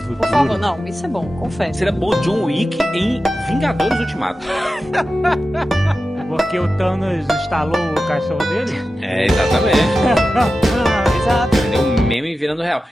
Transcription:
Already playing: upright bass G1, steel-string acoustic guitar G2 D3 B3 D4 E4, five-string banjo E5
0.23 five-string banjo E5
0.32 upright bass F1, steel-string acoustic guitar F2, five-string banjo D5
0.54 steel-string acoustic guitar A3
0.77 steel-string acoustic guitar F3 F4
0.99 steel-string acoustic guitar A3
1.21 upright bass F1, steel-string acoustic guitar C3 D4
1.44 upright bass E2, steel-string acoustic guitar F4
1.67 upright bass D2, steel-string acoustic guitar A2
1.90 upright bass C2, steel-string acoustic guitar B2
2.12 upright bass C2, steel-string acoustic guitar C3 E3 G3 C4 E4, five-string banjo C5
2.36 steel-string acoustic guitar G3
2.58 steel-string acoustic guitar E3 E4
2.80 steel-string acoustic guitar G3, five-string banjo E5
3.01 upright bass C2, steel-string acoustic guitar G2 C4
3.25 steel-string acoustic guitar E4, five-string banjo G5
3.47 steel-string acoustic guitar E3
3.80 five-string banjo G5
3.91 upright bass D2, steel-string acoustic guitar D3, five-string banjo F#5
4.16 steel-string acoustic guitar C4
4.37 steel-string acoustic guitar A3 F#4
4.61 steel-string acoustic guitar C4
4.81 upright bass D2, steel-string acoustic guitar A2 F#4
5.06 steel-string acoustic guitar F#4
5.27 steel-string acoustic guitar A3
5.71 upright bass G1, steel-string acoustic guitar G2, five-string banjo D5
5.94 steel-string acoustic guitar B3
6.17 steel-string acoustic guitar D3 G4
6.39 five-string banjo E5
6.61 upright bass G1, steel-string acoustic guitar G2 D4
6.86 steel-string acoustic guitar G4
7.07 steel-string acoustic guitar D3
7.30 five-string banjo F5
7.49 upright bass F1, steel-string acoustic guitar F2
7.74 steel-string acoustic guitar A3, five-string banjo D5
7.96 steel-string acoustic guitar E2, five-string banjo C5
8.19 steel-string acoustic guitar F2
8.40 steel-string acoustic guitar G2, five-string banjo B4
8.64 steel-string acoustic guitar B3
8.85 steel-string acoustic guitar A2
9.07 steel-string acoustic guitar B2
9.29 upright bass C2, twelve-string acoustic guitar C3 E3 G3 C4 E4 C5, mandolin A4, kick, floor tom, crash, tambourine
9.50 twelve-string acoustic guitar G3 C4 E4 C5, mandolin G4, floor tom, tambourine
9.73 upright bass C2, twelve-string acoustic guitar E4, mandolin A4, five-string banjo C5, kick, snare, floor tom, tambourine
9.95 twelve-string acoustic guitar G3 C4 E4 C5, mandolin G4, floor tom
10.17 upright bass C2, twelve-string acoustic guitar G3 C4 E4 C5, five-string banjo E5, kick, floor tom
10.40 twelve-string acoustic guitar G3 C4 E4 C5, mandolin A4, floor tom, tambourine
10.62 upright bass C2, twelve-string acoustic guitar C3 E3 G3 C4 E4 C5, mandolin G4, kick, snare, floor tom, tambourine
10.86 twelve-string acoustic guitar G3 C4 E4, mandolin F4, five-string banjo D5, floor tom
11.06 upright bass C2, twelve-string acoustic guitar C3 E3 G3 C4 E4 C5, mandolin A4, five-string banjo C5, kick, floor tom, tambourine
11.29 twelve-string acoustic guitar G3 C4 E4 C5, mandolin G4, floor tom, tambourine
11.52 upright bass C2, twelve-string acoustic guitar C3 E3 G3 C4 E4 C5, mandolin A4, kick, snare, floor tom, tambourine
11.73 twelve-string acoustic guitar G3 C4 E4 C5, mandolin G4, floor tom, tambourine
11.96 upright bass C2, twelve-string acoustic guitar G3 C4 E4 C5, kick, floor tom

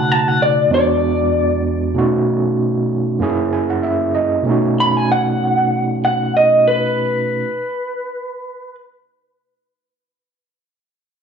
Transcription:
Already playing: tine electric piano B2 C#3 A3 D#4 F#4, clean electric guitar F#5
0.12 clean electric guitar A5
0.28 clean electric guitar F#5
0.42 clean electric guitar D5
0.70 tine electric piano E2 G#3 B3 D4 F#4
0.74 clean electric guitar D5
1.94 tine electric piano B2 A3 C#4 D#4 F#4
3.19 tine electric piano F#2 A#3 C#4 E4 G#4
3.53 tine electric piano G#5
3.70 tine electric piano F#5
3.83 tine electric piano E5
4.15 tine electric piano D#5
4.43 tine electric piano B2 A3 C#4
4.49 tine electric piano D#4 F#4
4.80 clean electric guitar B5
4.97 clean electric guitar G#5
5.12 clean electric guitar F#5
6.05 clean electric guitar F#5
6.37 clean electric guitar D#5
6.68 clean electric guitar B4

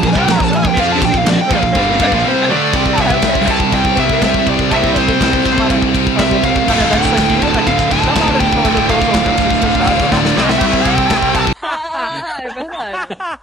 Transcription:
0.03 picked electric bass A#1, distorted electric guitar A#2 F3, lead electric guitar G#5, kick, ride
0.15 picked electric bass C2, distorted electric guitar C3 G3, lead electric guitar G5, kick
0.28 picked electric bass A#1, distorted electric guitar A#2 F3, lead electric guitar A#5, snare, ride
0.40 picked electric bass A#1, distorted electric guitar A#2 F3, lead electric guitar A5, kick
0.53 lead electric guitar G#5, ride
0.65 picked electric bass A#1, distorted electric guitar A#2 F3, lead electric guitar G5, kick
0.77 picked electric bass F2, distorted electric guitar F3 C4 F4, lead electric guitar F5, kick, ride
0.92 lead electric guitar A5
1.02 picked electric bass A#1, distorted electric guitar A#2 F3, lead electric guitar G5, kick, ride
1.14 picked electric bass A#1, distorted electric guitar A#2 F3, lead electric guitar F5, kick
1.26 picked electric bass A#1, distorted electric guitar A#2 F3, lead electric guitar D5, snare, ride
1.40 lead electric guitar G5, muted picked electric bass stroke, muted distorted electric guitar stroke
1.51 picked electric bass A#1, distorted electric guitar A#2 F3, lead electric guitar F5, kick, ride
1.63 picked electric bass A#1, distorted electric guitar A#2 F3, kick
1.75 picked electric bass G1, distorted electric guitar G2 D3 G3, kick, ride
2.00 picked electric bass G2, distorted electric guitar G3 D4, kick, ride
2.12 picked electric bass A#1, distorted electric guitar A#2 F3, kick
2.25 distorted electric guitar C3 G3 C4, lead electric guitar C5
2.49 distorted electric guitar D3 A3 D4, lead electric guitar D5
2.73 picked electric bass C2, distorted electric guitar C3 G3 C4 E4 G4 C5, kick, ride
2.86 kick
2.98 picked electric bass C2, lead electric guitar E5, kick, ride
3.10 kick
3.22 picked electric bass C2, kick, snare, ride
3.35 kick
3.47 distorted electric guitar C3 G3 C4 E4 G4 C5, lead electric guitar A5, kick, ride
3.60 kick
3.72 picked electric bass C2, lead electric guitar G5, kick, ride
3.85 kick
3.95 picked electric bass C2, distorted electric guitar C3 G3 C4, kick, ride
3.99 lead electric guitar E5
4.10 kick
4.21 picked electric bass C2, distorted electric guitar C3 G3 C4 E4 G4 C5, lead electric guitar E5, kick, snare, ride
4.34 kick
4.47 picked electric bass C2, lead electric guitar D5, kick, ride
4.59 kick
4.70 picked electric bass C2, distorted electric guitar C3 G3 C4 E4 G4 C5, lead electric guitar E5, kick, ride
4.84 kick
4.96 lead electric guitar C5, kick, ride
5.09 kick
5.21 picked electric bass C2, kick, snare, ride
5.33 kick
5.45 picked electric bass C2, distorted electric guitar C3 G3 C4 E4 G4 C5, kick, ride
5.58 kick
5.70 picked electric bass C2, kick, ride
5.82 kick
5.93 distorted electric guitar C3 G3 C4, kick, ride
6.07 kick
6.19 picked electric bass C2, distorted electric guitar C3 G3 C4 E4 G4 C5, lead electric guitar E5, kick, snare, ride
6.31 kick
6.43 picked electric bass C2, lead electric guitar F5, kick, ride
6.56 kick
6.68 picked electric bass D1, distorted electric guitar D2 A2 D3 A3, kick, crash
6.72 distorted electric guitar F4
6.81 kick
6.93 picked electric bass D1, lead electric guitar G5, kick, ride
7.05 kick
7.17 picked electric bass D1, kick, snare, ride
7.30 kick
7.42 distorted electric guitar D2 A2 D3 A3 F4, lead electric guitar A5, kick, ride
7.54 kick
7.67 picked electric bass D1, lead electric guitar F5, kick, ride
7.79 kick
7.91 picked electric bass D1, distorted electric guitar D2 A2 D3, lead electric guitar A5, kick, ride
8.04 kick
8.15 picked electric bass D1, distorted electric guitar D2 A2 D3 A3 F4, kick, snare, ride
8.28 kick
8.40 picked electric bass D1, lead electric guitar G5, kick, ride
8.53 kick
8.64 picked electric bass D1, distorted electric guitar D2 A2 D3 A3 F4, kick, ride
8.77 kick
8.89 lead electric guitar F5, kick, ride
9.02 kick
9.14 picked electric bass D1, kick, snare, ride
9.26 kick
9.38 picked electric bass D1, distorted electric guitar D2 A2 D3 A3 F4, kick, ride
9.50 kick
9.62 picked electric bass D1, kick, ride
9.75 kick
9.87 distorted electric guitar A2 D3, kick, ride
9.91 distorted electric guitar D2
10.00 kick
10.11 picked electric bass D1, distorted electric guitar D2 A2 D3 A3 F4, lead electric guitar D5, kick, snare
10.25 snare
10.36 picked electric bass C2, distorted electric guitar C3 G3 C4 E4 G4 C5, lead electric guitar E5, snare
10.49 snare
10.61 picked electric bass C2, kick, crash
10.73 kick
10.85 picked electric bass C2, lead electric guitar G5, kick, ride
10.98 kick
11.09 picked electric bass C2, distorted electric guitar C3 G3 C4 E4 G4 C5, kick, snare, ride
11.22 kick
11.35 lead electric guitar A5, kick, ride
11.47 kick

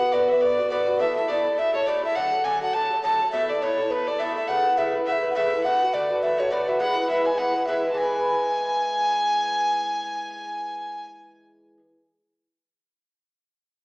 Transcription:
Already playing: fiddle F#5, flute F#5
0.00 bouzouki B3 F#4 B4
0.12 bouzouki D3 B3 F#4 B4, fiddle D5, flute D5
0.28 bouzouki B3 F#4 B4, fiddle E5, flute E5
0.41 bouzouki D3 B3 F#4 B4, fiddle D5, flute D5
0.57 bouzouki B3 F#4 B4
0.70 bouzouki D3 B3 F#4 B4, fiddle D5, flute D5
0.86 bouzouki B3 F#4 B4
0.99 bouzouki B2 A3 E4 A4, fiddle E5, flute E5
1.15 bouzouki A3 E4 A4, fiddle E5
1.28 bouzouki B2 A3 E4 A4, fiddle D5, flute D5
1.44 bouzouki A3 E4 A4
1.57 bouzouki B2 A3 E4 A4, fiddle E5, flute E5
1.73 bouzouki A3 E4 A4, fiddle C#5, flute C#5
1.86 bouzouki B2 A3 E4 A4, fiddle D5, flute D5
2.03 bouzouki A3 E4 A4, fiddle E5, flute E5
2.16 bouzouki D3 F#3 A3 A4, fiddle F#5, flute F#5
2.32 bouzouki F#3 A3 A4
2.44 bouzouki D3 F#3 A3 A4, fiddle G#5, flute G#5
2.61 bouzouki F#3 A3 A4, fiddle F#5, flute F#5
2.74 bouzouki D3 F#3 A3 A4, fiddle A5, flute A5
2.91 bouzouki F#3 A3 A4
3.03 bouzouki D3 F#3 A3 A4, flute A5, fiddle A5
3.20 bouzouki F#3 A3 A4
3.32 bouzouki B2 A3 E4 A4, flute E5, fiddle E5
3.49 bouzouki A3 E4 A4, flute D5, fiddle D5
3.61 bouzouki B2 A3 E4 A4, flute C#5, fiddle C#5
3.78 bouzouki A3 E4 A4
3.90 bouzouki B2 A3 E4 A4, flute B4, fiddle B4
4.07 bouzouki A3 E4 A4, fiddle D5, flute D5
4.19 bouzouki B2 A3 E4 A4, fiddle E5, flute E5
4.35 bouzouki A3 E4 A4, fiddle E5, flute E5
4.48 bouzouki C#3 A3 E4 B4, fiddle F#5, flute F#5
4.65 bouzouki A3 E4 B4
4.77 bouzouki C#3 A3 E4 B4, fiddle E5, flute E5
4.94 bouzouki A3 E4 B4
5.05 bouzouki C#3 A3 E4 B4, fiddle E5, flute F#5
5.12 flute E5
5.23 bouzouki A3 E4 B4
5.30 flute F#5
5.35 bouzouki C#3 A3 E4 B4, fiddle E5, flute E5
5.52 bouzouki A3 E4 B4
5.64 bouzouki D3 A3 F#4 B4, fiddle F#5, flute F#5
5.81 bouzouki A3 F#4 B4
5.93 bouzouki D3 A3 F#4 B4, fiddle D5, flute D5
6.09 bouzouki A3 F#4 B4
6.22 bouzouki D3 A3 F#4 B4, fiddle E5, flute E5
6.38 bouzouki A3 F#4 B4, fiddle C#5, flute C#5
6.51 bouzouki D3 A3 F#4 B4, flute D5, fiddle D5
6.67 bouzouki A3 F#4 B4, fiddle E5, flute E5
6.79 bouzouki E3 G#3 E4 B4, fiddle F#5, flute F#5
6.96 bouzouki G#3 E4 B4
7.09 bouzouki E3 G#3 E4 B4, flute E5, fiddle E5
7.25 bouzouki G#3 E4 B4, flute G#5, fiddle G#5
7.37 bouzouki E3 G#3 E4 B4, flute F#5, fiddle F#5
7.54 bouzouki G#3 E4 B4
7.66 bouzouki E3 G#3 E4 B4, flute E5, fiddle E5
7.83 bouzouki G#3 E4 B4
7.91 bouzouki E3, fiddle A5
7.96 bouzouki G#3 E4, flute G#5, fiddle G#5
8.03 bouzouki B4

